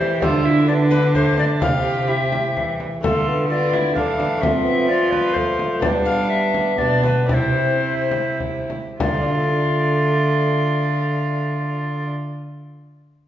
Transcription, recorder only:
Already playing: C5
0.22 A4
0.68 D5
0.90 B4
1.14 C5
1.39 D5
1.62 F5
2.08 E5
3.03 A4
3.50 D5
3.96 F5
4.41 E5
4.89 D5
5.11 B4
5.34 C5
5.81 D5
6.05 F5
6.30 E5
6.78 D5
7.04 B4
7.30 C5 D5
9.00 D5

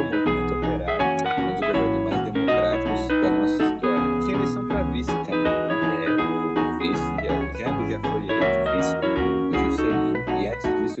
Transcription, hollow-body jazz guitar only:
0.26 E3 B3 D#4 G#4
0.62 E3 B3 D#4 G#4
1.00 C#3 E3 A#3 C#4 F#4
1.37 C#3 E3 A#3 C#4 F#4
1.73 C#3 E3 A#3 C#4 F#4
2.11 C#3 E3 A#3 C#4 F#4
2.49 B2 F#3 A3 D#4 F#4
2.85 B2 F#3 A3 D#4 F#4
3.22 B2 F#3 A3 D#4 F#4
3.59 B2 F#3 A3 D#4 F#4
3.96 C#3 E3 B3 C#4 G#4
4.33 C#3 E3 B3 C#4 G#4
4.70 C#3 E3 B3 C#4 G#4
5.07 C#3 E3 B3 C#4 G#4
5.45 E3 B3 D#4 G#4
5.82 E3 B3 D#4 G#4
6.19 E3 B3 D#4 G#4
6.56 E3 B3 D#4 G#4
6.92 C#3 E3 B3 C#4 G#4
7.29 C#3 E3 B3 C#4 G#4
7.66 C#3 E3 B3 C#4 G#4
8.03 C#3 E3 B3 C#4 G#4
8.39 C#3 E3 A#3 C#4 F#4
8.78 C#3 E3 A#3 C#4 F#4
9.16 C#3 E3 A#3 C#4 F#4
9.53 C#3 E3 A#3 C#4 F#4
9.90 B2 F#3 A3 D#4 F#4
10.27 B2 F#3 A3 D#4 F#4
10.64 B2 F#3 A3 D#4 F#4

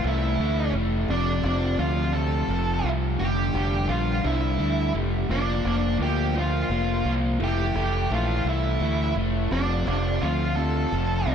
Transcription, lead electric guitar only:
0.07 E4
1.11 D4
1.79 F4
2.13 A4
3.19 G4
3.89 F4
4.26 E4
5.31 D4
6.03 G4
6.39 F4
7.44 G4
8.14 F4
8.49 E4
9.52 D4
10.21 F4
10.56 A4

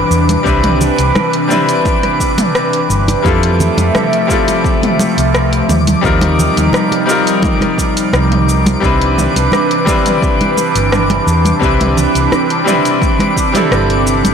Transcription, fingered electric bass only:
0.11 E2
0.46 C2
0.99 C2
2.90 G1
3.25 F2
3.78 F2
5.18 C2
5.69 D#2
6.04 D#2
6.57 D#2
8.13 C2
8.83 C2
9.36 C2
10.75 G1
11.27 E2
11.62 C2
12.15 C2
13.71 G1

